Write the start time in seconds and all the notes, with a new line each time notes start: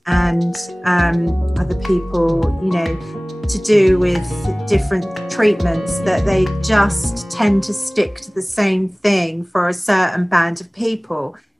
0.11 F#1 F#3 A#3 G#4 F#5, kick, shaker
0.26 A#3
0.41 shaker
0.55 finger snap, shaker
0.69 F#4, shaker
0.84 F#3
0.98 C#4, kick, shaker
1.12 F#3, shaker
1.27 C#2 F#4, shaker
1.41 F#3
1.56 F#3, kick, mid tom, shaker
1.70 F#1 A#3, kick, shaker
1.85 C#6, finger snap, shaker
2.14 shaker
2.28 F#3, mid tom, shaker
2.42 D#2 D#3 C#4 F#4 G#5, kick, shaker
2.57 D#3
2.71 D#4 C#6, shaker
2.86 D#3, finger snap, kick, mid tom, shaker
3.00 D#3, shaker
3.15 A#3
3.29 shaker
3.43 kick, shaker
3.53 shaker
3.58 shaker
3.63 shaker
3.72 D#3, mid tom
3.87 A#1 C#4, kick, shaker
4.01 D#3, mid tom, shaker
4.08 mid tom
4.15 D#4 G#5, finger snap, mid tom
4.23 mid tom, shaker
4.30 D#3
4.44 G#2 D#3 F#5, shaker
4.59 A#3, shaker
4.68 shaker
4.73 C#2 F3 A#4 F5, kick, shaker
4.78 shaker
5.02 C#5, shaker
5.16 F3, finger snap, shaker
5.31 C#4 F4, shaker
5.45 F3
5.59 F4 C#5, kick, shaker
5.74 F3, shaker
5.88 G#1 F3, shaker
6.03 A#3
6.17 kick, mid tom, shaker
6.32 C#2, kick, shaker
6.46 C#6, finger snap, shaker
6.61 F3
6.74 C#4 A#4, shaker
6.90 F3, mid tom, shaker
7.02 A#1 C#3 F4 C5 G#5, kick, shaker
7.18 F3
7.33 F3 C#6, shaker
7.47 C4, finger snap, kick, shaker
7.54 mid tom
7.62 shaker
7.91 shaker
7.98 shaker
8.05 F3, kick
8.19 C#4, shaker
8.33 F3, mid tom
8.48 F3, kick, shaker
8.62 A#3, mid tom, shaker
8.76 A#1 C4 C#5, finger snap, shaker
8.91 F4
9.06 C4 F6, shaker
9.20 shaker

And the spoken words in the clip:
and um, other people you know to do with different treatments that they just tend to stick to the same thing for a certain band of people.